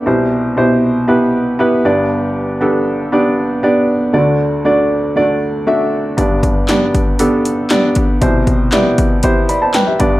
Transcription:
<<
  \new Staff \with { instrumentName = "Upright piano" } { \time 4/4 \key g \major \tempo 4 = 118 << { r1 | r1 | r1 | r1 |
r2 r8 <d'' b''>16 <c'' a''>16 <b' g''>16 <g' e''>8 r16 | } \\ { <b, e' g' c''>4 <b, e' g' c''>4 <b e' g' b'>4 <b e' g' b'>8 <b d' g' d''>8~ | <b d' g' d''>4 <b d' g' a'>4 <b d' g' d''>4 <b d' g' d''>4 | <a d' fis' d''>4 <a d' fis' d''>4 <a d' fis' d''>4 <a d' fis' e''>4 | <b d' g' d''>4 <b d' g' d''>4 <b d' g' a'>4 <b d' g' d''>4 |
<b, e' g' c''>4 <b e' g' d''>4 <b e' g' c''>4 r8 <b d' g' d''>8 | } >> }
  \new Staff \with { instrumentName = "Upright piano" } { \clef bass \time 4/4 \key g \major <c, c>2.~ <c, c>8 <g,, g,>8~ | <g,, g,>2.~ <g,, g,>8 r8 | <d, d>1 | <g,, g,>1 |
<c, c>2.~ <c, c>8 <g,, g,>8 | }
  \new DrumStaff \with { instrumentName = "Drums" } \drummode { \time 4/4 r4 r4 r4 r4 | r4 r4 r4 r4 | r4 r4 r4 r4 | <hh bd>8 <hh bd>8 <hc hh sn>8 <hh bd>8 hh8 hh8 <hc hh sn>8 <hh bd>8 |
<hh bd>8 <hh bd>8 <hc hh sn>8 <hh bd>8 <hh bd>8 hh8 <hc hh sn>8 <hh bd>8 | }
>>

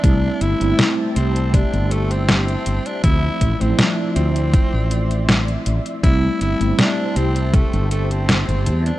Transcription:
<<
  \new Staff \with { instrumentName = "String machine" } { \time 4/4 \key a \phrygian \tempo 4 = 80 << { <g' c'' a''>1 | <f d'' c'''>1 | <g' c'' a''>1 | } \\ { e''1~ | e''1~ | e''1 | } >> }
  \new Staff \with { instrumentName = "Tenor saxophone" } { \time 4/4 \key a \phrygian d'8 e'8. r16 c'8 d'8 a16 c'4 d'16 | e'8. c'16 d'8 c'2 r8 | e'8 e'8 d'8 c'8 a8 a16 c'4 d'16 | }
  \new Staff \with { instrumentName = "Tine electric piano" } { \time 4/4 \key a \phrygian <g a c' e'>8. <g a c' e'>2.~ <g a c' e'>16 | <f a c' e'>8. <f a c' e'>2.~ <f a c' e'>16 | <g a c' e'>8. <g a c' e'>2.~ <g a c' e'>16 | }
  \new Staff \with { instrumentName = "Fretless electric bass" } { \clef bass \time 4/4 \key a \phrygian c,16 r16 g,,16 g,,16 r8 c,8 r16 g,,4 r16 g,,16 r16 | d,16 r16 a,,16 a,,16 r8 d,8 r16 a,,4 r16 a,,16 r16 | c,16 r16 g,,16 g,,16 r8 c,8 r16 g,,4 g,,16 e,16 r16 | }
  \new DrumStaff \with { instrumentName = "Drums" } \drummode { \time 4/4 <hh bd>8 hh16 hh16 <hh sn>8 hh16 hh16 <hh bd>16 hh16 hh16 hh16 <hh sn>16 hh16 hh16 hh16 | <hh bd>8 <hh bd>16 hh16 <hh sn>8 hh16 hh16 <hh bd>8 hh16 hh16 <hh sn>16 hh16 hh16 hh16 | <hh bd>8 hh16 hh16 <hh sn>8 hh16 hh16 <hh bd>16 hh16 hh16 hh16 <hh sn>16 hh16 hh16 hh16 | }
>>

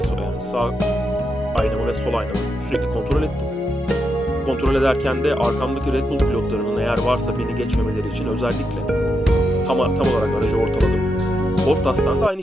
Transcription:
<<
  \new Staff \with { instrumentName = "String machine" } { \time 4/4 \key fis \major \tempo 4 = 78 << { <dis'' fis'' b''>1 | <cis'' eis'' cis'''>1 | <b dis'' ais''>1 | <cis'' fis'' cis'''>1 | } \\ { gis'1 | gis'1~ | gis'1 | ais'1 | } >> }
  \new Staff \with { instrumentName = "Electric slide guitar" } { \time 4/4 \key fis \major r4 dis''4 cis''4 r8 b'8 | r4 ais'4 gis'2 | gis'2. r8 ais'8 | ais'4 gis'4 fis'4. gis'8 | }
  \new Staff \with { instrumentName = "Clean electric guitar" } { \time 4/4 \key fis \major <fis gis'>8 dis'8 gis'8 b8 gis'8 dis'8 b8 dis'8 | <eis gis'>8 eis'8 gis'8 cis'8 gis'8 eis'8 cis'8 eis'8 | <gis ais'>8 dis'8 ais'8 b8 ais'8 dis'8 b8 dis'8 | <fis ais'>16 fis'16 ais'16 cis'16 ais'16 cis'16 ais'16 fis'16 <fis ais'>16 fis'16 ais'16 cis'16 ais'16 cis'16 ais'16 fis'16 | }
  \new Staff \with { instrumentName = "Fingered electric bass" } { \clef bass \time 4/4 \key fis \major b,,8 r16 b,,16 b,,8 cis,8 b,,8 cis,8 b,,8 b,,8 | cis,8 r16 cis,16 cis,8 dis,8 cis,8 dis,8 cis,8 cis,8 | gis,,8 r16 gis,,16 gis,,8 ais,,8 gis,,8 ais,,8 gis,,8 gis,,8 | fis,,8 r16 fis,,16 fis,,8 gis,,8 fis,,8 gis,,8 fis,,8 fis,,8 | }
  \new DrumStaff \with { instrumentName = "Drums" } \drummode { \time 4/4 <bd tomfh>4 sn8 tomfh8 <bd tomfh>4 sn8 tomfh16 tomfh16 | <bd tomfh>4 sn8 tomfh8 <bd tomfh>4 sn8 tomfh16 tomfh16 | <bd tomfh>4 sn8 tomfh8 <bd tomfh>4 sn8 tomfh16 tomfh16 | <cymc bd tamb tomfh>8 tamb8 <sn tamb>8 <tamb tomfh>8 <bd tamb tomfh>8 tamb8 <sn tamb>16 tomfh16 tomfh16 tomfh16 | }
>>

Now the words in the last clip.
so- yani sağ aynamı ve sol aynamı sürekli kontrol ettim. Kontrol ederken de arkamdaki Red Bull pilotlarının eğer varsa beni geçmemeleri için özellikle tam, tam olarak aracı ortaladım. Bottas'tan da aynı